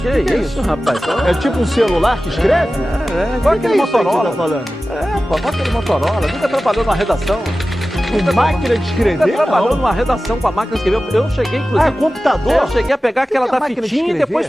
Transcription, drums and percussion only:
0.13 kick loud
0.13 cabasa soft
0.28 finger snap medium
0.28 cabasa soft
0.63 kick loud
0.63 cabasa medium
0.83 cabasa soft
0.99 cabasa soft
1.34 cabasa medium
1.54 cabasa soft
1.69 cabasa soft
1.88 finger snap medium
1.88 cabasa soft
2.02 kick medium
2.02 cabasa medium
2.24 cabasa soft
2.37 kick loud
2.37 cabasa soft
2.74 cabasa medium
2.92 kick loud
2.92 cabasa soft
3.08 finger snap medium
3.08 cabasa soft
3.42 kick loud
3.42 cabasa medium
3.63 cabasa soft
3.78 cabasa soft
4.12 cabasa medium
4.32 cabasa soft
4.47 cabasa soft
4.67 finger snap medium
4.67 cabasa soft
4.81 kick medium
4.81 cabasa medium
5.02 cabasa soft
5.16 kick loud
5.16 cabasa soft
5.52 cabasa medium
5.71 kick loud
5.71 cabasa soft
5.86 finger snap medium
5.86 cabasa soft
6.21 kick loud
6.21 cabasa medium
6.42 cabasa soft
6.57 cabasa soft
6.92 cabasa medium
7.11 cabasa soft
7.27 cabasa soft
7.46 finger snap medium
7.46 cabasa soft
7.60 kick medium
7.60 cabasa medium
7.81 cabasa soft
7.96 kick loud
7.96 cabasa soft
8.31 cabasa medium
8.50 kick loud
8.50 cabasa soft
8.66 finger snap medium
8.66 cabasa soft
9.00 kick loud
9.00 cabasa medium
9.21 cabasa soft
9.37 cabasa soft
9.71 cabasa medium
9.91 cabasa soft
10.06 cabasa soft
10.25 finger snap medium
10.25 cabasa soft
10.40 kick medium
10.40 cabasa medium
10.61 cabasa soft
10.74 kick loud
10.74 cabasa soft
11.11 cabasa medium
11.29 kick loud
11.29 cabasa soft
11.45 finger snap medium
11.45 cabasa soft
11.79 kick loud
11.79 cabasa medium
12.00 cabasa soft
12.16 cabasa soft
12.50 cabasa medium
12.69 cabasa soft
12.85 cabasa soft

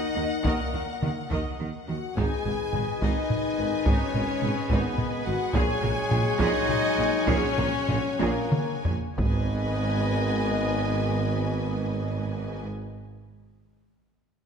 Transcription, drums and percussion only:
0.45 taiko loud
1.02 taiko mid medium
1.31 taiko medium
2.17 taiko loud
2.46 taiko low-mid soft
2.74 taiko low-mid medium
3.02 taiko medium
3.30 taiko low-mid medium
3.86 taiko loud
4.14 taiko low-mid soft
4.42 taiko low-mid medium
4.70 taiko medium
4.98 taiko low-mid medium
5.54 taiko loud
5.83 taiko low-mid medium
6.11 taiko low-mid medium
6.40 taiko medium
6.69 taiko low-mid medium
7.28 taiko loud
7.58 taiko low-mid medium
7.89 taiko low-mid medium
8.20 taiko high medium
8.52 taiko mid loud
8.85 taiko low loud
9.18 taiko loud

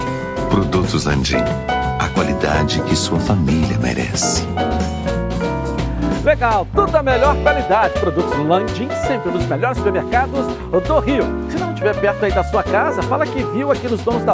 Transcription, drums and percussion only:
0.00 hi-hat pedal medium
0.36 brush sweep soft
0.36 kick soft
0.36 snare soft
0.49 snare soft
0.61 snare soft
0.73 kick soft
0.73 snare medium
0.73 hi-hat pedal medium
1.09 brush sweep soft
1.09 kick soft
1.09 snare soft
1.45 kick soft
1.45 snare medium
1.45 hi-hat pedal medium
1.68 snare soft
1.82 brush sweep soft
1.82 kick soft
1.82 snare soft
2.05 snare soft
2.17 kick soft
2.17 snare medium
2.17 hi-hat pedal soft
2.40 snare soft
2.54 brush sweep soft
2.54 kick soft
2.54 snare soft
2.90 kick soft
2.90 snare medium
2.90 hi-hat pedal medium
3.26 brush sweep soft
3.26 kick soft
3.26 snare soft
3.63 kick soft
3.63 snare medium
3.63 hi-hat pedal medium
3.99 brush sweep soft
3.99 kick soft
3.99 snare soft
4.35 kick soft
4.35 snare medium
4.35 hi-hat pedal medium
4.58 snare soft
4.71 brush sweep soft
4.71 kick soft
4.71 snare soft
5.07 kick soft
5.07 snare medium
5.07 hi-hat pedal medium
5.30 snare soft
5.43 brush sweep soft
5.43 kick soft
5.43 snare soft
5.78 kick soft
5.78 snare medium
5.78 hi-hat pedal medium
6.02 snare soft
6.15 brush sweep medium
6.15 kick soft
6.15 snare soft
6.51 kick soft
6.51 snare medium
6.51 hi-hat pedal medium
6.74 kick medium
6.87 brush sweep soft
6.87 snare soft
7.10 kick medium
7.10 ride medium
7.23 hi-hat pedal medium
7.46 snare soft
7.59 brush sweep soft
7.59 kick soft
7.59 snare soft
7.71 snare soft
7.83 snare soft
7.95 kick soft
7.95 snare medium
7.95 hi-hat pedal medium
8.19 snare soft
8.32 brush sweep soft
8.32 kick soft
8.32 snare soft
8.68 kick soft
8.68 snare medium
8.68 hi-hat pedal soft
8.90 snare soft
9.04 brush sweep soft
9.04 kick soft
9.04 snare soft
9.40 kick soft
9.40 snare medium
9.40 hi-hat pedal medium
9.76 brush sweep soft
9.76 kick soft
9.76 snare soft
10.12 kick soft
10.12 snare medium
10.12 hi-hat pedal medium
10.35 snare soft
10.48 brush sweep soft
10.48 kick soft
10.48 snare soft
10.85 kick soft
10.85 snare medium
10.85 hi-hat pedal soft
11.08 snare soft
11.21 brush sweep soft
11.21 kick soft
11.21 snare soft
11.57 kick soft
11.57 snare medium
11.57 hi-hat pedal soft
11.93 brush sweep soft
11.93 kick soft
11.93 snare soft
12.29 kick soft
12.29 snare medium
12.29 hi-hat pedal medium
12.53 snare soft
12.65 brush sweep soft
12.65 kick soft
12.65 snare soft
13.01 kick soft
13.01 snare medium
13.01 hi-hat pedal soft
13.25 snare soft
13.38 brush sweep soft
13.38 kick soft
13.38 snare soft
13.74 kick soft
13.74 snare medium
13.74 hi-hat pedal soft
13.86 snare soft
13.99 snare soft
14.10 brush sweep soft
14.10 kick soft
14.10 snare soft

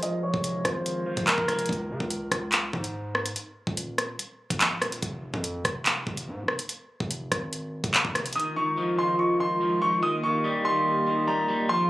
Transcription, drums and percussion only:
0.03 closed hi-hat medium
0.34 kick medium
0.44 closed hi-hat medium
0.65 kick medium
0.65 cross-stick medium
0.65 closed hi-hat medium
0.86 closed hi-hat medium
1.17 kick loud
1.17 closed hi-hat soft
1.27 clap loud
1.27 closed hi-hat medium
1.38 kick loud
1.48 cross-stick medium
1.48 closed hi-hat medium
1.59 closed hi-hat medium
1.66 kick loud
1.66 closed hi-hat medium
1.73 closed hi-hat soft
2.00 kick medium
2.10 closed hi-hat medium
2.32 kick medium
2.32 cross-stick medium
2.32 closed hi-hat medium
2.52 clap loud
2.52 closed hi-hat medium
2.73 kick loud
2.84 closed hi-hat medium
3.15 cross-stick medium
3.26 closed hi-hat medium
3.36 closed hi-hat medium
3.67 kick medium
3.77 closed hi-hat medium
3.98 cross-stick medium
3.98 closed hi-hat medium
4.19 closed hi-hat medium
4.50 kick loud
4.50 closed hi-hat medium
4.61 clap loud
4.61 closed hi-hat medium
4.82 cross-stick loud
4.82 closed hi-hat medium
4.92 closed hi-hat medium
5.03 kick loud
5.03 closed hi-hat medium
5.34 kick medium
5.44 closed hi-hat medium
5.65 kick medium
5.65 cross-stick medium
5.65 closed hi-hat medium
5.86 clap loud
5.86 closed hi-hat medium
6.07 kick loud
6.17 closed hi-hat medium
6.48 cross-stick medium
6.59 closed hi-hat medium
6.69 closed hi-hat medium
7.00 kick medium
7.11 closed hi-hat medium
7.32 kick medium
7.32 cross-stick medium
7.32 closed hi-hat medium
7.53 closed hi-hat medium
7.84 kick loud
7.84 closed hi-hat soft
7.94 clap loud
7.94 closed hi-hat medium
8.05 kick loud
8.15 cross-stick loud
8.15 closed hi-hat medium
8.26 closed hi-hat medium
8.33 closed hi-hat medium
8.40 closed hi-hat soft

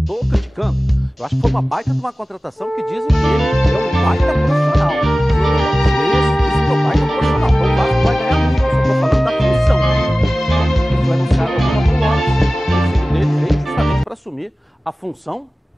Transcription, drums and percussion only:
0.07 open hi-hat medium
0.34 kick loud
0.34 snare medium
0.34 closed hi-hat medium
0.62 open hi-hat medium
0.89 kick loud
0.89 closed hi-hat medium
1.17 open hi-hat medium
1.44 kick medium
1.44 snare medium
1.44 closed hi-hat medium
1.72 open hi-hat medium
3.10 kick loud
3.10 crash loud
3.38 open hi-hat medium
3.64 kick loud
3.64 snare loud
3.64 closed hi-hat medium
3.93 open hi-hat medium
4.20 kick loud
4.20 closed hi-hat medium
4.47 open hi-hat medium
4.75 kick loud
4.75 snare loud
4.75 closed hi-hat medium
5.02 open hi-hat medium
5.29 kick loud
5.29 closed hi-hat medium
5.58 open hi-hat medium
5.84 kick loud
5.84 snare loud
5.84 closed hi-hat medium
6.12 open hi-hat medium
6.39 kick loud
6.39 closed hi-hat medium
6.67 open hi-hat medium
6.94 kick loud
6.94 snare loud
6.94 closed hi-hat medium
7.22 open hi-hat medium
7.49 kick loud
7.49 closed hi-hat medium
7.77 open hi-hat medium
8.03 kick loud
8.03 snare loud
8.03 closed hi-hat medium
8.31 open hi-hat medium
8.58 kick loud
8.58 closed hi-hat medium
8.84 open hi-hat medium
9.12 kick loud
9.12 snare loud
9.12 closed hi-hat medium
9.40 open hi-hat medium
9.67 kick loud
9.67 closed hi-hat medium
9.95 open hi-hat medium
10.21 kick loud
10.21 snare loud
10.21 closed hi-hat medium
10.50 open hi-hat medium
10.76 kick loud
10.76 closed hi-hat medium
11.04 open hi-hat medium
11.31 kick loud
11.31 snare loud
11.31 closed hi-hat medium
11.59 open hi-hat medium
11.86 kick loud
11.86 closed hi-hat medium
12.13 open hi-hat medium
12.40 kick loud
12.40 snare loud
12.40 closed hi-hat medium
12.68 open hi-hat medium
12.95 kick loud
12.95 closed hi-hat medium
13.22 open hi-hat medium
13.50 kick loud
13.50 snare loud
13.50 closed hi-hat medium
13.78 open hi-hat medium

